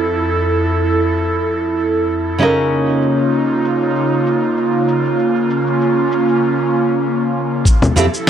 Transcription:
0.00 2.36 F2 medium
0.00 2.35 F3 medium
0.00 2.36 C4 medium
0.00 2.36 E4 medium
0.00 2.37 G4 medium
0.00 2.36 A4 medium
0.00 2.38 A4 medium
0.10 cabasa soft
0.24 cabasa soft
0.55 cabasa medium
0.72 cabasa soft
0.86 cabasa soft
1.17 cabasa medium
1.34 cabasa soft
1.48 cabasa soft
1.65 cabasa soft
1.79 cabasa medium
1.96 cabasa soft
2.10 cabasa soft
2.38 6.41 C#3 medium
2.38 7.62 C#3 medium
2.38 7.62 A#3 medium
2.38 6.42 C#4 medium
2.38 6.42 D#4 medium
2.38 4.85 D#4 medium
2.38 7.62 F4 medium
2.38 6.43 F4 medium
2.43 6.43 A#4 medium
2.72 cabasa soft
2.88 cabasa soft
3.02 cabasa medium
3.19 cabasa soft
3.33 cabasa soft
3.65 cabasa medium
3.82 cabasa soft
3.96 cabasa soft
4.26 cabasa medium
4.43 cabasa soft
4.58 cabasa soft
4.87 7.63 C#4 medium
4.87 cabasa medium
5.05 cabasa soft
5.19 cabasa soft
5.36 cabasa soft
5.50 cabasa medium
5.67 cabasa soft
5.81 cabasa soft
6.12 cabasa medium
6.29 cabasa soft
7.65 8.29 F3 medium
7.65 8.29 E4 medium
7.65 8.29 A4 loud
7.65 kick loud
7.65 cabasa soft
7.82 low conga medium
7.82 cabasa soft
7.96 8.07 F2 medium
7.96 8.04 F3 medium
7.96 8.05 C4 medium
7.96 8.05 E4 medium
7.96 8.05 G4 medium
7.96 8.05 A4 medium
7.96 cabasa medium
8.14 cabasa soft

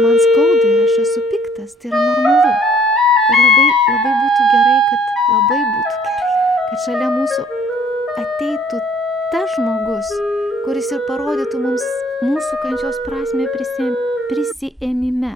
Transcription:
0.00 1.64 A#4 loud
1.92 2.27 D#5 loud
2.26 2.45 F#5 loud
2.44 2.64 G#5 loud
2.62 2.98 A5 loud
2.97 3.18 B5 loud
3.16 3.34 A5 loud
3.33 3.70 C#6 loud
3.69 3.89 B5 loud
3.88 4.04 A5 medium
4.05 5.12 G#5 loud
5.16 5.50 B5 loud
5.50 5.88 A5 medium
5.86 6.03 E5 medium
6.06 6.21 G#5 medium
6.22 6.59 F#5 medium
6.58 6.93 E5 medium
6.94 7.30 D#5 medium
7.30 7.39 C#5 medium
7.50 7.70 A#4 medium
7.69 8.07 B4 medium
8.08 8.50 D#5 medium
8.48 10.10 E5 medium
10.10 10.52 G#4 medium
10.51 10.91 A#4 medium
10.89 11.25 B4 medium
11.26 11.45 G#4 medium
11.44 11.62 A#4 medium
11.63 11.80 B4 medium
11.80 12.34 C#5 medium
12.36 12.71 D#5 medium
12.72 13.07 B4 medium
13.08 13.46 A#4 medium
13.45 13.82 C#5 medium
13.80 14.18 B4 medium
14.17 14.53 A#4 medium

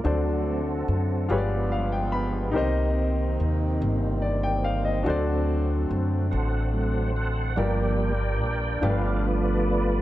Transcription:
0.00 1.26 D3 medium
0.00 1.30 D4 medium
0.04 0.84 D2 medium
0.04 1.26 D3 medium
0.04 1.29 F#3 medium
0.04 0.61 F#3 soft
0.04 1.29 A3 medium
0.04 0.61 A3 soft
0.04 1.29 C4 medium
0.04 1.27 C4 medium
0.04 1.30 F#4 soft
0.04 1.27 F#4 soft
0.04 1.30 A4 soft
0.04 1.27 A4 medium
0.04 1.31 C5 soft
0.04 1.31 D5 medium
0.88 1.27 F#2 medium
1.29 2.56 G1 medium
1.29 2.52 G2 medium
1.29 2.51 F3 soft
1.29 2.54 F3 medium
1.29 2.54 G#3 medium
1.29 2.52 G#3 soft
1.29 2.54 B3 medium
1.29 2.52 B3 medium
1.29 2.55 F4 medium
1.29 2.51 G4 medium
1.29 2.56 G#4 medium
1.29 2.56 B4 medium
1.29 1.38 C#5 medium
1.38 2.59 D5 medium
1.72 1.91 F5 medium
1.92 2.12 G5 medium
2.12 2.52 B5 medium
2.51 3.76 C3 medium
2.51 5.02 D#3 soft
2.51 5.00 D#4 medium
2.51 5.01 G4 medium
2.51 5.02 A#4 medium
2.56 3.35 C2 medium
2.56 5.04 D#3 medium
2.56 5.02 A#3 soft
2.56 5.04 A#3 medium
2.56 7.53 C4 medium
2.56 5.03 D#4 medium
2.56 5.03 C5 medium
2.56 4.20 D#5 medium
3.40 3.78 D#2 medium
3.81 5.03 G1 medium
4.22 4.42 D5 medium
4.43 4.63 G5 medium
4.64 4.84 F5 medium
4.85 5.25 D#5 medium
5.03 5.86 D2 medium
5.03 6.28 D3 medium
5.03 7.55 D3 medium
5.03 6.27 F#3 soft
5.03 7.54 F#3 medium
5.03 6.28 A3 soft
5.03 7.55 A3 medium
5.03 6.28 C4 medium
5.03 7.51 D4 medium
5.03 7.52 F#4 medium
5.03 7.53 A4 medium
5.07 7.54 C5 medium
5.07 7.55 D5 medium
5.91 6.29 F#2 medium
6.31 7.53 A1 medium
6.31 7.53 A4 medium
6.31 7.53 C5 medium
6.31 7.11 F#5 medium
6.74 7.12 F#3 soft
6.74 7.12 A3 soft
6.74 7.12 C4 soft
7.16 7.59 F#5 medium
7.56 8.41 G1 medium
7.56 8.79 G2 medium
7.56 8.12 F3 soft
7.56 10.01 F3 medium
7.56 8.13 G3 soft
7.56 10.01 G3 medium
7.56 8.81 A#3 medium
7.56 8.13 A#3 medium
7.56 8.79 D4 medium
7.56 10.01 D4 medium
7.56 8.80 F4 medium
7.56 8.81 G4 soft
7.56 8.79 A#4 medium
7.56 8.83 A#4 medium
7.56 8.79 D5 medium
7.56 8.83 D5 medium
7.56 8.87 G5 medium
8.41 8.79 A#1 medium
8.81 10.01 G1 medium
8.81 10.01 G2 medium
8.81 10.01 F3 soft
8.81 10.01 A3 soft
8.81 10.01 B3 medium
8.81 10.01 D4 medium
8.81 10.01 F4 medium
8.81 10.01 G4 soft
8.81 8.90 A4 soft
8.81 9.23 B4 medium
8.81 9.24 D5 medium
8.81 10.01 D5 medium
8.81 9.26 F5 medium
8.90 10.01 B4 soft
9.25 10.01 F4 medium
9.25 10.01 B4 medium
9.25 10.01 D5 loud

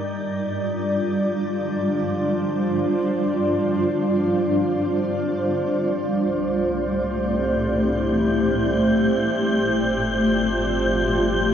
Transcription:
0.00 6.05 G3 medium
0.00 6.04 F4 medium
0.00 11.53 D5 medium
0.00 6.05 G6 medium
0.37 7.36 D4 medium
1.76 11.53 C5 loud
6.04 9.30 C2 medium
6.04 11.53 A3 medium
6.04 11.53 G6 medium
6.26 11.53 G4 medium
6.75 9.33 E4 medium
9.33 11.53 G1 medium
9.62 11.53 F4 medium

